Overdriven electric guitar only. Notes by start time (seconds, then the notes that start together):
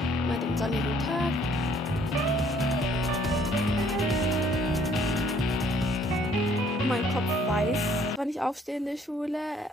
0.02 E2 B2
0.72 E2 C#3
1.19 E2 B2
1.42 E2 B2
2.12 E2 C#3
2.58 E2 B2
2.81 B2 F#3
3.52 B2 G#3
3.99 B2 F#3
4.22 B2 F#3
4.93 B2 G#3
5.40 B2 F#3
5.63 B2 F#3
6.33 B2 G#3
6.79 B2 F#3
7.03 B2 F#3
7.74 B2 G#3